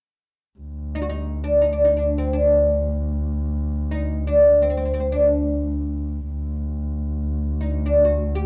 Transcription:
0.59 double bass D2
0.95 oud D#4
1.02 oud F#4
1.09 oud D#4
1.44 oud D4
1.61 oud D#4
1.73 oud D4
1.85 oud D#4
1.97 oud D4
2.18 oud C4
2.33 oud D4
3.91 oud D#4
4.27 oud D4
4.62 oud C4
4.70 oud C4
4.77 oud C4
4.85 oud C4
4.94 oud C4
5.00 oud C4
5.12 oud D4
6.30 double bass D2
7.61 oud D#4
7.86 oud D4
8.05 oud F#4
8.35 oud G4

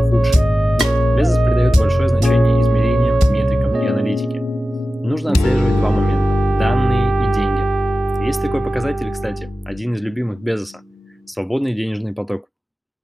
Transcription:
Already playing: fingered electric bass A#1, tine electric piano A#2 A#3 C#4 G#4 C#5
0.12 flugelhorn C#5
0.32 fingered electric bass G#1, flugelhorn D#5, kick, closed hi-hat
0.78 fingered electric bass A#1, tine electric piano A#2 A#3 C#4 G#4 A#4, cross-stick, closed hi-hat
0.83 flugelhorn C#5
1.21 flugelhorn F5
1.28 flugelhorn D#5
1.74 fingered electric bass F1, flugelhorn C#5, kick, closed hi-hat
2.21 fingered electric bass A#1, tine electric piano A#2 A#3 C#4 G#4, closed hi-hat
2.25 tine electric piano C#5, flugelhorn C#5
3.21 fingered electric bass C2, kick, closed hi-hat
3.72 tine electric piano A#2 A#3 C4 G#4 D#5
3.80 tine electric piano C#4
5.29 tine electric piano G3 D4
5.35 fingered electric bass G1, tine electric piano F4, flugelhorn G4, kick, ride
5.40 tine electric piano A4 A#4

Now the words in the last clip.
худший. Безос придает большое значение измерениям, метрикам и аналитике. Нужно отслеживать два момента– данные и деньги. Есть такой показатель, кстати, один из любимых Безоса– свободный денежный поток.